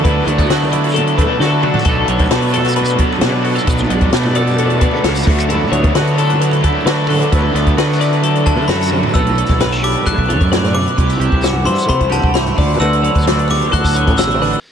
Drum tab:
HH |x-xxx-xxxxx-----|x-xxxxxxxxx-x-ox|x-xxx-xxxxx-xxox|x-xxxxxxxxx-x-ox|
SD |----o-------o---|----o--o----o---|----oo------o---|----o-------o---|
T1 |----------------|----------------|----------------|----------------|
T2 |--------------o-|----------------|----------------|----------------|
FT |---------------o|----------------|----------------|----------------|
BD |o--o------o-----|o--o------o-----|o--o------o---o-|---o------o-----|

HH |x-xxx-xxxxx-xx--|xxxxxxoxx-xxxxox|xxx-x-xxxxx-xxo-|xxxxxxoxx-xxxxox|
SD |--o-o-------oo--|---oo-------oo--|----o-------o---|----o-------o---|
T1 |--------------o-|----------------|----------------|----------------|
T2 |----------------|----------------|----------------|----------------|
FT |---------------o|----------------|----------------|----------------|
BD |o--o------o-----|o--o----oo-o----|o--o----oo-o--o-|---o----oo-o----|